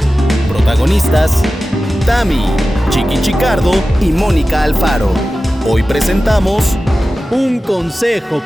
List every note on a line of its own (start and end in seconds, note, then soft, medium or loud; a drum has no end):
0.01 0.44 C#2 medium
0.01 snare soft
0.01 shaker medium
0.18 0.30 A#3 medium
0.18 0.30 C#4 medium
0.18 0.30 F4 medium
0.18 0.30 G4 loud
0.18 closed hi-hat soft
0.30 snare loud
0.30 closed hi-hat medium
0.47 0.57 G2 loud
0.58 1.01 C#2 loud
0.58 0.75 A#3 medium
0.58 0.75 C#4 medium
0.58 0.75 F4 medium
0.58 0.75 G4 loud
0.58 kick loud
0.58 snare medium
0.76 closed hi-hat soft
0.87 closed hi-hat medium
1.04 1.42 D#2 loud
1.04 1.13 A#3 medium
1.04 1.13 C#4 medium
1.04 1.13 F4 medium
1.04 1.13 G4 medium
1.04 closed hi-hat soft
1.15 1.29 A#3 medium
1.15 1.29 C#4 medium
1.15 1.29 F4 medium
1.15 1.29 G4 medium
1.15 kick loud
1.15 shaker medium
1.32 1.44 A#3 medium
1.32 1.44 C#4 medium
1.32 1.44 F4 medium
1.32 1.44 G4 medium
1.32 kick medium
1.32 snare soft
1.32 closed hi-hat soft
1.44 snare loud
1.61 snare medium
1.61 closed hi-hat medium
1.73 2.30 G#3 loud
1.73 2.30 C4 medium
1.73 2.30 D#4 medium
1.73 2.30 G4 loud
1.73 mid tom medium
1.90 closed hi-hat medium
1.90 mid tom medium
2.01 2.28 F1 loud
2.01 kick loud
2.01 closed hi-hat medium
2.01 crash medium
2.18 closed hi-hat medium
2.30 2.73 D#1 loud
2.30 snare soft
2.47 2.58 G#3 medium
2.47 2.58 C4 medium
2.47 2.58 D#4 medium
2.47 2.58 G4 medium
2.47 closed hi-hat soft
2.58 snare loud
2.58 closed hi-hat medium
2.75 2.85 A#1 medium
2.87 3.30 F1 loud
2.87 3.04 G#3 medium
2.87 3.03 C4 medium
2.87 3.03 D#4 medium
2.87 3.04 G4 medium
3.16 snare medium
3.16 closed hi-hat medium
3.32 3.71 F1 medium
3.32 3.44 G#3 medium
3.32 3.44 C4 medium
3.32 3.44 D#4 medium
3.32 3.44 G4 medium
3.32 closed hi-hat soft
3.61 3.72 G#3 medium
3.61 3.72 C4 medium
3.61 3.72 D#4 medium
3.61 3.72 G4 medium
3.61 kick medium
3.61 closed hi-hat soft
3.73 4.16 D#1 medium
3.73 snare loud
3.73 closed hi-hat medium
3.90 kick loud
4.18 4.57 F1 medium
4.18 closed hi-hat medium
4.30 kick loud
4.30 closed hi-hat medium
4.47 closed hi-hat medium
4.58 5.01 D#1 loud
4.58 snare soft
4.75 4.87 G#3 medium
4.75 4.87 C4 medium
4.75 4.87 D#4 medium
4.75 4.87 G4 medium
4.75 closed hi-hat soft
4.87 snare loud
4.87 closed hi-hat medium
5.04 5.14 A#1 medium
5.15 5.32 G#3 medium
5.15 5.32 C4 medium
5.15 5.32 D#4 medium
5.15 5.32 G4 medium
5.15 snare medium
5.44 kick medium
5.44 closed hi-hat medium
5.61 5.72 G#3 medium
5.61 5.72 C4 medium
5.61 5.72 D#4 medium
5.61 5.72 G4 medium
5.61 closed hi-hat soft
5.73 kick loud
5.89 6.01 G#3 medium
5.89 6.01 C4 medium
5.89 6.01 D#4 medium
5.89 6.01 G4 medium
5.89 closed hi-hat soft
6.01 6.44 D#1 loud
6.01 snare loud
6.01 closed hi-hat medium
6.30 kick loud
6.30 snare soft
6.47 closed hi-hat medium
6.58 6.77 F1 loud
6.58 6.77 G#3 medium
6.58 6.77 C4 medium
6.58 6.77 D#4 medium
6.58 6.77 G4 medium
6.58 kick loud
6.58 snare medium
6.87 7.14 F1 loud
6.87 7.10 G#3 medium
6.87 7.09 C4 medium
6.87 7.09 D#4 medium
6.87 7.09 G4 medium
6.87 kick loud
6.87 crash medium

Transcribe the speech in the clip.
Protagonistas: Tami, Chiqui Chicardo y Mónica Alfaro. Hoy presentamos Un consejo,